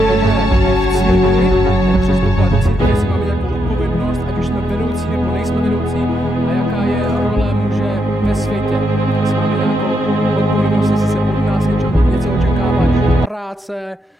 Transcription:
Already playing: sub bass F#1, trombone section F#3 C#4, cello section A3, french horn section A4, violin section C#5 A5
0.09 double bass section F#2, viola section F#3, synth arpeggio sound F#3
0.22 double bass section F#2, viola section C#3, synth arpeggio sound A3
0.36 double bass section F#2, viola section C#3, synth arpeggio sound F#4
0.50 double bass section F#2, viola section F#3, synth arpeggio sound F#3, cello section F#3, french horn section F#4, taiko
0.65 double bass section F#2, viola section C#3, synth arpeggio sound C#4
0.94 double bass section F#2, viola section C#3, synth arpeggio sound F#4
1.08 double bass section F#2, viola section F#3, synth arpeggio sound F#3, taiko
1.23 double bass section F#2, viola section C#3, synth arpeggio sound F#4
1.37 double bass section F#2, viola section C#3, synth arpeggio sound A3
1.52 double bass section F#2, synth arpeggio sound F#3, viola section F#3, taiko
1.65 double bass section F#2, viola section C#3, synth arpeggio sound F#4
1.93 double bass section F#2, viola section F#3, synth arpeggio sound F#3, taiko
2.08 double bass section F#2, viola section C#3, synth arpeggio sound C#4
2.22 double bass section F#2, viola section C#3, synth arpeggio sound F#4, taiko low-mid
2.37 double bass section F#2, synth arpeggio sound F#3, viola section F#3, taiko low-mid
2.51 double bass section F#2, viola section C#3, synth arpeggio sound A3, taiko mid
2.65 double bass section F#2, viola section C#3, synth arpeggio sound F#4, taiko low
2.79 double bass section E1, cello section E2, synth arpeggio sound E3, french horn section G#3 B3, viola section B3 G#4, taiko, sub drop
2.93 synth arpeggio sound G#3
3.22 synth arpeggio sound E3
3.36 synth arpeggio sound G#3
3.51 synth arpeggio sound E4
3.65 synth arpeggio sound E3, taiko
3.79 synth arpeggio sound E4
3.94 synth arpeggio sound E3
4.08 synth arpeggio sound E4
4.37 synth arpeggio sound E3
4.51 synth arpeggio sound G#3
4.65 synth arpeggio sound G#3
4.80 synth arpeggio sound E3
4.94 synth arpeggio sound G#3
5.08 synth arpeggio sound E3
5.23 synth arpeggio sound G#3
5.51 synth arpeggio sound E3
5.66 synth arpeggio sound G#3
5.80 synth arpeggio sound E4
5.94 synth arpeggio sound E3
6.09 synth arpeggio sound E4
6.23 synth arpeggio sound E3
6.38 synth arpeggio sound E4
6.67 synth arpeggio sound E3
6.80 synth arpeggio sound G#3
6.94 synth arpeggio sound G#3
7.09 synth arpeggio sound E3
7.23 synth arpeggio sound G#3
7.36 double bass section G#1, cello section G#2, french horn section G#3 C4, synth arpeggio sound G#3, viola section C4 G#4, taiko
7.51 synth arpeggio sound C4
7.80 synth arpeggio sound G#3
7.94 synth arpeggio sound C4
8.09 synth arpeggio sound G#4
8.22 synth arpeggio sound G#3, taiko
8.37 synth arpeggio sound G#4
8.51 synth arpeggio sound G#3
8.65 synth arpeggio sound G#4
8.95 synth arpeggio sound G#3
9.08 synth arpeggio sound C4
9.23 synth arpeggio sound C4
9.37 synth arpeggio sound G#3
9.51 synth arpeggio sound C4
9.66 synth arpeggio sound G#3
9.80 synth arpeggio sound C4
10.08 synth arpeggio sound G#3
10.23 synth arpeggio sound C4
10.37 synth arpeggio sound G#4
10.51 synth arpeggio sound G#3
10.66 synth arpeggio sound G#4
10.80 synth arpeggio sound G#3
10.94 synth arpeggio sound G#4
11.23 synth arpeggio sound G#3
11.38 synth arpeggio sound C4
11.51 synth arpeggio sound C4
11.65 synth arpeggio sound G#3
11.80 synth arpeggio sound C4
11.94 double bass section E1, cello section E2, synth arpeggio sound E3, french horn section G#3 B3, viola section B3 G#4, taiko
12.08 synth arpeggio sound G#3
12.37 synth arpeggio sound E3, taiko
12.51 synth arpeggio sound G#3
12.65 synth arpeggio sound E4
12.79 synth arpeggio sound E3, taiko
12.94 synth arpeggio sound E4
13.08 synth arpeggio sound E3, taiko

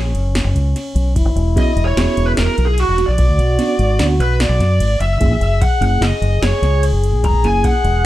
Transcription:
Already playing: fingered electric bass A#1, trombone C#4
0.14 fingered electric bass F#1, ride
0.35 snare, ride
0.44 fingered electric bass F#1
0.55 fingered electric bass C#2, ride
0.76 snare, ride
0.95 fingered electric bass B1, ride
1.16 fingered electric bass E1, trombone E4, kick, ride
1.25 fingered electric bass G#1
1.36 fingered electric bass E1, ride
1.56 tine electric piano B3 C#4 F#4 G#4, lead electric guitar D#5, kick, ride
1.76 fingered electric bass E1, ride
1.85 lead electric guitar C#5
1.96 fingered electric bass E1, tine electric piano B3 C#4 F#4 G#4, lead electric guitar C#5, snare, ride
2.17 fingered electric bass E1, ride
2.26 lead electric guitar B4
2.37 fingered electric bass E1, lead electric guitar A#4, snare, ride
2.58 fingered electric bass B1, ride
2.66 lead electric guitar G#4
2.78 lead electric guitar F#4, ride
2.88 fingered electric bass E1
2.98 snare, ride
3.06 fingered electric bass A#1, lead electric guitar D5
3.18 fingered electric bass B1, trombone F#4, kick, ride
3.29 fingered electric bass D2
3.38 fingered electric bass B1, ride
3.59 tine electric piano B3 C#4 D4 F#4, snare, ride
3.79 fingered electric bass G#1, ride
3.99 fingered electric bass D2, tine electric piano B3 C#4 D4 F#4, snare, ride
4.19 fingered electric bass B1, lead electric guitar B4, ride
4.40 lead electric guitar D5, snare, ride
4.49 fingered electric bass B1
4.60 fingered electric bass F#2, snare, ride
4.80 fingered electric bass G#1, ride
5.00 fingered electric bass F#1, lead electric guitar E5, ride
5.20 fingered electric bass F#1, tine electric piano A#3 C#4 E4 G#4, trombone G#4, kick, ride
5.30 fingered electric bass A#1
5.40 fingered electric bass F#1, ride
5.62 lead electric guitar F#5, kick, ride
5.81 fingered electric bass F#1, tine electric piano A#3 C#4 E4 G#4, lead electric guitar F#5, ride
6.01 fingered electric bass F#1, lead electric guitar D#5, snare, ride
6.21 fingered electric bass F#1, ride
6.42 fingered electric bass F#1, lead electric guitar C#5, snare, ride
6.62 fingered electric bass C#2, snare, ride
6.83 ride
6.93 fingered electric bass F#1
7.04 ride
7.13 fingered electric bass A#1
7.24 fingered electric bass E1, lead electric guitar A#5, kick, ride
7.33 fingered electric bass A#1
7.43 fingered electric bass F#1, tine electric piano A#3 C#4 E4 G#4, lead electric guitar G#5, ride
7.64 lead electric guitar F#5, kick, ride
7.84 fingered electric bass E1, ride

